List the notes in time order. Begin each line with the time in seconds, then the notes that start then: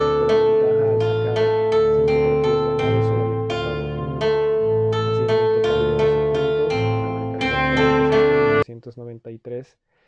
Already playing: D2 A3 C4 D4 F4 A4
0.29 A3
0.64 A1
1.00 F4
1.36 A3
1.72 D2 A4
2.08 C4
2.44 A4
2.79 A1 C4
3.50 D2 F4
4.21 A3
4.57 A1
4.92 A4
5.28 A3
5.64 D2 F4
5.99 A3
6.34 F4
6.70 A1 C4
7.41 D2 C4
7.77 A4
8.12 A3 D4
8.48 A1